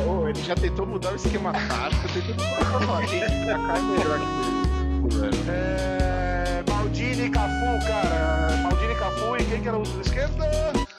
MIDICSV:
0, 0, Header, 1, 5, 480
1, 0, Start_track
1, 0, Key_signature, 2, "minor"
1, 0, Tempo, 678733
1, 402, Time_signature, 4, 2, 24, 8
1, 7679, End_track
2, 0, Start_track
2, 0, Title_t, "Harmonica"
2, 0, Program_c, 0, 22
2, 1696, Note_on_c, 0, 76, 93
2, 1854, Note_on_c, 0, 74, 83
2, 1865, Note_off_c, 0, 76, 0
2, 2014, Note_on_c, 0, 71, 72
2, 2025, Note_off_c, 0, 74, 0
2, 2165, Note_off_c, 0, 71, 0
2, 2171, Note_on_c, 0, 76, 85
2, 2323, Note_off_c, 0, 76, 0
2, 2338, Note_on_c, 0, 76, 80
2, 2502, Note_on_c, 0, 70, 74
2, 2512, Note_off_c, 0, 76, 0
2, 2661, Note_on_c, 0, 66, 91
2, 2672, Note_off_c, 0, 70, 0
2, 3584, Note_off_c, 0, 66, 0
2, 5207, Note_on_c, 0, 78, 83
2, 5519, Note_off_c, 0, 78, 0
2, 5544, Note_on_c, 0, 76, 82
2, 5686, Note_off_c, 0, 76, 0
2, 5703, Note_on_c, 0, 78, 80
2, 6174, Note_on_c, 0, 74, 84
2, 6184, Note_off_c, 0, 78, 0
2, 6632, Note_off_c, 0, 74, 0
2, 7612, Note_on_c, 0, 83, 95
2, 7679, Note_off_c, 0, 83, 0
2, 7679, End_track
3, 0, Start_track
3, 0, Title_t, "Clean electric guitar"
3, 0, Program_c, 1, 27
3, 0, Note_on_c, 1, 47, 85
3, 0, Note_on_c, 1, 56, 98
3, 211, Note_off_c, 1, 47, 0
3, 212, Note_off_c, 1, 56, 0
3, 238, Note_on_c, 1, 47, 67
3, 246, Note_on_c, 1, 54, 78
3, 382, Note_off_c, 1, 47, 0
3, 386, Note_off_c, 1, 54, 0
3, 396, Note_on_c, 1, 47, 74
3, 401, Note_on_c, 1, 54, 81
3, 691, Note_off_c, 1, 47, 0
3, 694, Note_off_c, 1, 54, 0
3, 720, Note_on_c, 1, 47, 65
3, 721, Note_on_c, 1, 54, 85
3, 864, Note_off_c, 1, 47, 0
3, 864, Note_off_c, 1, 54, 0
3, 875, Note_on_c, 1, 47, 74
3, 881, Note_on_c, 1, 56, 78
3, 1171, Note_off_c, 1, 47, 0
3, 1174, Note_off_c, 1, 56, 0
3, 1205, Note_on_c, 1, 54, 89
3, 1206, Note_on_c, 1, 47, 72
3, 1344, Note_off_c, 1, 47, 0
3, 1347, Note_off_c, 1, 54, 0
3, 1353, Note_on_c, 1, 47, 75
3, 1355, Note_on_c, 1, 54, 74
3, 1650, Note_off_c, 1, 47, 0
3, 1651, Note_off_c, 1, 54, 0
3, 1677, Note_on_c, 1, 47, 67
3, 1687, Note_on_c, 1, 54, 66
3, 1823, Note_off_c, 1, 47, 0
3, 1828, Note_off_c, 1, 54, 0
3, 1835, Note_on_c, 1, 47, 78
3, 1841, Note_on_c, 1, 56, 84
3, 2131, Note_off_c, 1, 47, 0
3, 2134, Note_off_c, 1, 56, 0
3, 2160, Note_on_c, 1, 47, 63
3, 2161, Note_on_c, 1, 54, 80
3, 2305, Note_off_c, 1, 47, 0
3, 2305, Note_off_c, 1, 54, 0
3, 2311, Note_on_c, 1, 42, 75
3, 2318, Note_on_c, 1, 49, 93
3, 2609, Note_off_c, 1, 42, 0
3, 2612, Note_off_c, 1, 49, 0
3, 2643, Note_on_c, 1, 42, 69
3, 2643, Note_on_c, 1, 49, 80
3, 2786, Note_off_c, 1, 42, 0
3, 2786, Note_off_c, 1, 49, 0
3, 2793, Note_on_c, 1, 42, 74
3, 2798, Note_on_c, 1, 51, 84
3, 3090, Note_off_c, 1, 42, 0
3, 3093, Note_off_c, 1, 51, 0
3, 3121, Note_on_c, 1, 42, 72
3, 3124, Note_on_c, 1, 49, 89
3, 3265, Note_off_c, 1, 42, 0
3, 3266, Note_off_c, 1, 49, 0
3, 3279, Note_on_c, 1, 42, 73
3, 3285, Note_on_c, 1, 49, 80
3, 3573, Note_off_c, 1, 42, 0
3, 3576, Note_off_c, 1, 49, 0
3, 3598, Note_on_c, 1, 42, 58
3, 3603, Note_on_c, 1, 49, 78
3, 3743, Note_off_c, 1, 42, 0
3, 3746, Note_off_c, 1, 49, 0
3, 3759, Note_on_c, 1, 42, 84
3, 3761, Note_on_c, 1, 51, 91
3, 4053, Note_off_c, 1, 42, 0
3, 4054, Note_off_c, 1, 51, 0
3, 4081, Note_on_c, 1, 42, 76
3, 4085, Note_on_c, 1, 49, 74
3, 4224, Note_off_c, 1, 42, 0
3, 4226, Note_off_c, 1, 49, 0
3, 4239, Note_on_c, 1, 42, 82
3, 4245, Note_on_c, 1, 49, 81
3, 4533, Note_off_c, 1, 42, 0
3, 4536, Note_off_c, 1, 49, 0
3, 4560, Note_on_c, 1, 42, 76
3, 4566, Note_on_c, 1, 49, 76
3, 4704, Note_off_c, 1, 42, 0
3, 4707, Note_off_c, 1, 49, 0
3, 4720, Note_on_c, 1, 42, 76
3, 4724, Note_on_c, 1, 51, 81
3, 5013, Note_off_c, 1, 42, 0
3, 5015, Note_off_c, 1, 51, 0
3, 5033, Note_on_c, 1, 42, 83
3, 5040, Note_on_c, 1, 49, 87
3, 5180, Note_off_c, 1, 42, 0
3, 5184, Note_off_c, 1, 49, 0
3, 5197, Note_on_c, 1, 42, 79
3, 5201, Note_on_c, 1, 49, 84
3, 5491, Note_off_c, 1, 42, 0
3, 5493, Note_off_c, 1, 49, 0
3, 5528, Note_on_c, 1, 42, 61
3, 5532, Note_on_c, 1, 49, 75
3, 5665, Note_off_c, 1, 42, 0
3, 5669, Note_off_c, 1, 49, 0
3, 5674, Note_on_c, 1, 42, 85
3, 5676, Note_on_c, 1, 51, 98
3, 5969, Note_off_c, 1, 42, 0
3, 5970, Note_off_c, 1, 51, 0
3, 5999, Note_on_c, 1, 42, 65
3, 6004, Note_on_c, 1, 49, 87
3, 6142, Note_off_c, 1, 42, 0
3, 6145, Note_off_c, 1, 49, 0
3, 6160, Note_on_c, 1, 47, 69
3, 6167, Note_on_c, 1, 54, 85
3, 6452, Note_off_c, 1, 47, 0
3, 6455, Note_off_c, 1, 54, 0
3, 6480, Note_on_c, 1, 47, 72
3, 6484, Note_on_c, 1, 54, 73
3, 6622, Note_off_c, 1, 47, 0
3, 6624, Note_off_c, 1, 54, 0
3, 6640, Note_on_c, 1, 47, 68
3, 6642, Note_on_c, 1, 56, 81
3, 6931, Note_off_c, 1, 47, 0
3, 6932, Note_off_c, 1, 56, 0
3, 6953, Note_on_c, 1, 47, 76
3, 6957, Note_on_c, 1, 54, 77
3, 7098, Note_off_c, 1, 47, 0
3, 7100, Note_off_c, 1, 54, 0
3, 7110, Note_on_c, 1, 40, 84
3, 7116, Note_on_c, 1, 47, 91
3, 7405, Note_off_c, 1, 40, 0
3, 7408, Note_off_c, 1, 47, 0
3, 7436, Note_on_c, 1, 40, 71
3, 7440, Note_on_c, 1, 47, 77
3, 7576, Note_off_c, 1, 40, 0
3, 7581, Note_off_c, 1, 47, 0
3, 7585, Note_on_c, 1, 40, 91
3, 7589, Note_on_c, 1, 49, 93
3, 7679, Note_off_c, 1, 40, 0
3, 7679, Note_off_c, 1, 49, 0
3, 7679, End_track
4, 0, Start_track
4, 0, Title_t, "Upright bass"
4, 0, Program_c, 2, 32
4, 0, Note_on_c, 2, 38, 80
4, 304, Note_off_c, 2, 38, 0
4, 402, Note_on_c, 2, 35, 87
4, 784, Note_off_c, 2, 35, 0
4, 879, Note_on_c, 2, 38, 91
4, 1262, Note_off_c, 2, 38, 0
4, 1362, Note_on_c, 2, 42, 87
4, 1744, Note_off_c, 2, 42, 0
4, 1855, Note_on_c, 2, 42, 84
4, 2231, Note_off_c, 2, 42, 0
4, 2325, Note_on_c, 2, 30, 88
4, 2705, Note_off_c, 2, 30, 0
4, 2810, Note_on_c, 2, 30, 78
4, 3188, Note_off_c, 2, 30, 0
4, 3284, Note_on_c, 2, 37, 89
4, 3665, Note_off_c, 2, 37, 0
4, 3762, Note_on_c, 2, 34, 84
4, 4143, Note_off_c, 2, 34, 0
4, 4241, Note_on_c, 2, 30, 80
4, 4622, Note_off_c, 2, 30, 0
4, 4726, Note_on_c, 2, 34, 89
4, 5105, Note_off_c, 2, 34, 0
4, 5197, Note_on_c, 2, 37, 72
4, 5579, Note_off_c, 2, 37, 0
4, 5684, Note_on_c, 2, 37, 88
4, 6063, Note_off_c, 2, 37, 0
4, 6161, Note_on_c, 2, 35, 83
4, 6541, Note_off_c, 2, 35, 0
4, 6645, Note_on_c, 2, 35, 92
4, 7023, Note_off_c, 2, 35, 0
4, 7119, Note_on_c, 2, 28, 80
4, 7499, Note_off_c, 2, 28, 0
4, 7608, Note_on_c, 2, 31, 90
4, 7679, Note_off_c, 2, 31, 0
4, 7679, End_track
5, 0, Start_track
5, 0, Title_t, "Drums"
5, 248, Note_on_c, 9, 42, 55
5, 253, Note_on_c, 9, 38, 30
5, 319, Note_off_c, 9, 42, 0
5, 324, Note_off_c, 9, 38, 0
5, 402, Note_on_c, 9, 36, 97
5, 405, Note_on_c, 9, 42, 78
5, 473, Note_off_c, 9, 36, 0
5, 476, Note_off_c, 9, 42, 0
5, 724, Note_on_c, 9, 42, 52
5, 795, Note_off_c, 9, 42, 0
5, 880, Note_on_c, 9, 36, 75
5, 882, Note_on_c, 9, 42, 89
5, 887, Note_on_c, 9, 38, 104
5, 951, Note_off_c, 9, 36, 0
5, 952, Note_off_c, 9, 42, 0
5, 957, Note_off_c, 9, 38, 0
5, 1204, Note_on_c, 9, 42, 60
5, 1274, Note_off_c, 9, 42, 0
5, 1361, Note_on_c, 9, 36, 106
5, 1362, Note_on_c, 9, 42, 87
5, 1432, Note_off_c, 9, 36, 0
5, 1432, Note_off_c, 9, 42, 0
5, 1687, Note_on_c, 9, 42, 65
5, 1758, Note_off_c, 9, 42, 0
5, 1843, Note_on_c, 9, 42, 82
5, 1848, Note_on_c, 9, 38, 96
5, 1914, Note_off_c, 9, 42, 0
5, 1919, Note_off_c, 9, 38, 0
5, 2170, Note_on_c, 9, 42, 57
5, 2241, Note_off_c, 9, 42, 0
5, 2325, Note_on_c, 9, 36, 106
5, 2326, Note_on_c, 9, 42, 78
5, 2395, Note_off_c, 9, 36, 0
5, 2397, Note_off_c, 9, 42, 0
5, 2654, Note_on_c, 9, 42, 55
5, 2725, Note_off_c, 9, 42, 0
5, 2808, Note_on_c, 9, 42, 76
5, 2813, Note_on_c, 9, 38, 103
5, 2879, Note_off_c, 9, 42, 0
5, 2884, Note_off_c, 9, 38, 0
5, 3130, Note_on_c, 9, 42, 59
5, 3201, Note_off_c, 9, 42, 0
5, 3283, Note_on_c, 9, 36, 107
5, 3284, Note_on_c, 9, 42, 72
5, 3354, Note_off_c, 9, 36, 0
5, 3355, Note_off_c, 9, 42, 0
5, 3612, Note_on_c, 9, 42, 59
5, 3682, Note_off_c, 9, 42, 0
5, 3763, Note_on_c, 9, 42, 79
5, 3767, Note_on_c, 9, 38, 100
5, 3833, Note_off_c, 9, 42, 0
5, 3838, Note_off_c, 9, 38, 0
5, 4087, Note_on_c, 9, 42, 49
5, 4157, Note_off_c, 9, 42, 0
5, 4240, Note_on_c, 9, 42, 82
5, 4241, Note_on_c, 9, 36, 104
5, 4311, Note_off_c, 9, 42, 0
5, 4312, Note_off_c, 9, 36, 0
5, 4564, Note_on_c, 9, 42, 56
5, 4635, Note_off_c, 9, 42, 0
5, 4717, Note_on_c, 9, 42, 83
5, 4722, Note_on_c, 9, 38, 106
5, 4788, Note_off_c, 9, 42, 0
5, 4793, Note_off_c, 9, 38, 0
5, 5042, Note_on_c, 9, 42, 60
5, 5113, Note_off_c, 9, 42, 0
5, 5198, Note_on_c, 9, 36, 100
5, 5200, Note_on_c, 9, 42, 75
5, 5269, Note_off_c, 9, 36, 0
5, 5271, Note_off_c, 9, 42, 0
5, 5521, Note_on_c, 9, 42, 60
5, 5591, Note_off_c, 9, 42, 0
5, 5679, Note_on_c, 9, 42, 76
5, 5684, Note_on_c, 9, 38, 92
5, 5749, Note_off_c, 9, 42, 0
5, 5754, Note_off_c, 9, 38, 0
5, 6004, Note_on_c, 9, 42, 60
5, 6009, Note_on_c, 9, 38, 30
5, 6074, Note_off_c, 9, 42, 0
5, 6079, Note_off_c, 9, 38, 0
5, 6159, Note_on_c, 9, 36, 102
5, 6162, Note_on_c, 9, 42, 77
5, 6229, Note_off_c, 9, 36, 0
5, 6233, Note_off_c, 9, 42, 0
5, 6485, Note_on_c, 9, 42, 51
5, 6556, Note_off_c, 9, 42, 0
5, 6641, Note_on_c, 9, 42, 79
5, 6646, Note_on_c, 9, 38, 109
5, 6711, Note_off_c, 9, 42, 0
5, 6716, Note_off_c, 9, 38, 0
5, 6965, Note_on_c, 9, 42, 58
5, 7036, Note_off_c, 9, 42, 0
5, 7117, Note_on_c, 9, 36, 106
5, 7118, Note_on_c, 9, 42, 75
5, 7188, Note_off_c, 9, 36, 0
5, 7189, Note_off_c, 9, 42, 0
5, 7444, Note_on_c, 9, 42, 64
5, 7515, Note_off_c, 9, 42, 0
5, 7597, Note_on_c, 9, 42, 75
5, 7602, Note_on_c, 9, 38, 104
5, 7668, Note_off_c, 9, 42, 0
5, 7673, Note_off_c, 9, 38, 0
5, 7679, End_track
0, 0, End_of_file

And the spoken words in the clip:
Ô, ele já tentou mudar o esquema tático, tentou falar, gente, o Kaká é melhor que o fulano. é, Maldini e Cafu, cara. Maldini e Cafu e quem que era o da esquerda?